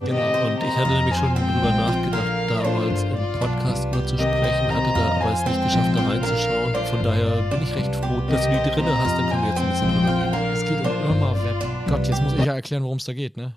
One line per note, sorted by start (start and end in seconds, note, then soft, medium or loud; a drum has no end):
0.08 0.59 C3 medium
0.08 0.59 D#3 medium
0.08 0.59 A#3 medium
0.08 0.59 C4 medium
0.08 0.57 G4 medium
0.08 0.60 G4 medium
0.08 0.57 D#5 loud
0.34 0.84 C5 medium
0.60 1.10 C3 medium
0.60 1.10 D#3 medium
0.60 1.11 A#3 medium
0.60 1.11 C4 medium
0.60 1.11 G4 medium
0.60 1.08 D#5 medium
0.60 1.13 A#5 loud
0.85 1.58 F2 medium
0.85 1.35 F4 medium
1.11 1.37 C5 medium
1.11 1.37 G#5 loud
1.11 muted steel-string acoustic guitar stroke medium
1.36 1.62 G#3 soft
1.36 1.86 C4 medium
1.36 1.62 C4 soft
1.36 1.61 F4 medium
1.36 2.10 C5 medium
1.36 2.10 G5 loud
1.62 2.84 A#1 loud
1.62 1.87 C3 medium
1.62 1.87 F3 medium
1.62 1.88 G#3 medium
1.62 1.88 C4 medium
1.62 1.87 F4 medium
1.88 2.14 G#3 soft
1.88 2.13 C4 soft
1.88 2.13 F4 medium
1.88 2.13 F4 soft
2.13 2.63 D3 medium
2.13 2.63 A#3 medium
2.13 2.64 A#3 medium
2.13 2.64 D4 medium
2.13 2.65 F4 medium
2.13 2.61 A#4 medium
2.13 2.66 F5 loud
2.64 3.15 D3 medium
2.64 3.15 A#3 medium
2.64 2.90 D4 medium
2.64 3.16 D4 medium
2.64 3.15 F4 medium
2.64 3.16 F4 medium
2.64 3.15 C5 medium
2.90 3.38 G1 medium
3.16 3.64 F4 medium
3.16 3.64 D5 medium
3.16 muted steel-string acoustic guitar stroke medium
3.41 3.66 B1 medium
3.41 3.67 B3 soft
3.41 3.91 D4 medium
3.41 3.66 F4 medium
3.67 4.89 C2 medium
3.67 3.92 G3 medium
3.67 3.92 B3 medium
3.67 3.91 F4 medium
3.93 4.18 B3 soft
3.93 4.17 F4 soft
3.93 4.43 G4 medium
4.18 4.68 C3 medium
4.18 4.69 D#3 medium
4.18 4.69 A#3 medium
4.18 4.69 C4 medium
4.18 4.66 G4 medium
4.18 4.69 G4 medium
4.18 4.72 D#5 loud
4.44 4.94 C5 medium
4.69 5.20 C3 medium
4.69 5.20 D#3 medium
4.69 5.20 A#3 medium
4.69 5.20 C4 medium
4.69 5.21 G4 medium
4.69 5.21 D#5 medium
4.69 5.22 A#5 loud
4.95 5.68 F2 loud
4.95 5.45 F4 medium
5.21 5.45 C5 medium
5.21 5.48 G#5 loud
5.21 muted steel-string acoustic guitar stroke medium
5.46 5.72 G#3 soft
5.46 5.96 C4 medium
5.46 5.72 C4 soft
5.46 5.71 F4 soft
5.46 6.23 C5 medium
5.46 6.22 G5 loud
5.72 6.94 A#1 loud
5.72 5.97 C3 medium
5.72 5.97 F3 medium
5.72 5.97 G#3 medium
5.72 5.97 C4 medium
5.72 5.96 F4 medium
5.97 6.23 G#3 soft
5.97 6.23 C4 soft
5.97 6.23 F4 medium
5.97 6.22 F4 medium
6.23 6.73 D3 medium
6.23 6.73 A#3 medium
6.23 6.74 A#3 medium
6.23 6.74 D4 medium
6.23 6.74 F4 medium
6.23 6.71 A#4 medium
6.23 6.76 F5 loud
6.74 7.25 D3 medium
6.74 7.25 A#3 medium
6.74 6.99 D4 medium
6.74 7.25 D4 medium
6.74 7.25 F4 medium
6.74 7.26 C5 medium
7.00 7.48 G1 medium
7.25 7.74 F4 medium
7.25 7.74 D5 medium
7.25 muted steel-string acoustic guitar stroke medium
7.51 7.75 B1 medium
7.51 7.76 B3 soft
7.51 8.01 D4 medium
7.51 7.76 F4 medium
7.76 8.98 C2 medium
7.76 8.01 G3 medium
7.76 8.02 B3 medium
7.76 8.00 F4 medium
8.02 8.28 B3 soft
8.02 8.27 F4 medium
8.02 8.52 G4 medium
8.28 8.77 C3 medium
8.28 8.78 D#3 medium
8.28 8.78 A#3 medium
8.28 8.79 C4 medium
8.28 8.76 G4 medium
8.28 8.79 G4 medium
8.28 8.76 D#5 loud
8.54 9.04 C5 medium
8.79 9.29 C3 medium
8.79 9.29 D#3 medium
8.79 9.30 A#3 medium
8.79 9.29 C4 medium
8.79 9.30 G4 medium
8.79 9.27 D#5 medium
8.79 9.33 A#5 loud
9.05 9.78 F2 medium
9.05 9.54 F4 medium
9.30 9.55 C5 medium
9.30 9.58 G#5 loud
9.30 muted steel-string acoustic guitar stroke medium
9.55 9.81 G#3 soft
9.55 10.06 C4 medium
9.55 9.81 C4 medium
9.55 9.80 F4 soft
9.55 10.33 C5 medium
9.55 10.35 G5 loud
9.81 11.03 A#1 medium
9.81 10.06 C3 medium
9.81 10.06 F3 medium
9.81 10.07 G#3 medium
9.81 10.07 C4 medium
9.81 10.06 F4 medium
10.07 10.33 G#3 soft
10.07 10.32 C4 soft
10.07 10.32 F4 soft
10.07 10.32 F4 medium
10.33 10.83 D3 medium
10.33 10.83 A#3 medium
10.33 10.84 D4 medium
10.33 10.84 F4 medium
10.33 10.84 A#4 medium
10.33 10.86 F5 loud
10.84 11.34 D3 medium
10.84 11.35 A#3 medium
10.84 11.09 D4 medium
10.84 11.35 D4 medium
10.84 11.33 F4 medium
10.84 11.35 F4 medium
10.84 11.35 C5 medium
11.10 11.57 G1 medium
11.34 11.82 F4 medium
11.34 11.83 D5 medium
11.34 muted steel-string acoustic guitar stroke medium
11.60 11.85 B1 medium
11.60 11.86 B3 soft
11.60 12.10 D4 medium
11.60 11.85 F4 medium
11.86 12.45 C2 medium
11.86 12.11 G3 medium
11.86 12.11 B3 medium
11.86 12.10 F4 medium
12.11 12.37 B3 soft
12.11 12.36 F4 medium
12.11 12.45 G4 medium
12.37 12.45 C3 medium
12.37 12.45 D#3 medium
12.37 12.45 A#3 medium
12.37 12.45 C4 medium
12.37 12.45 G4 medium
12.37 12.45 D#5 loud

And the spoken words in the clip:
Genau. Und ich hatte nämlich schon drüber nachgedacht, damals im Podcast drüber zu sprechen, hatte da aber es nicht geschafft, da reinzuschauen. Von daher bin ich recht froh, dass du die drinne hast, dann können wir jetzt ein bisschen drüber reden. Es geht um Irma Web. Gott, jetzt muss ich ja erklären, worum es da geht, ne?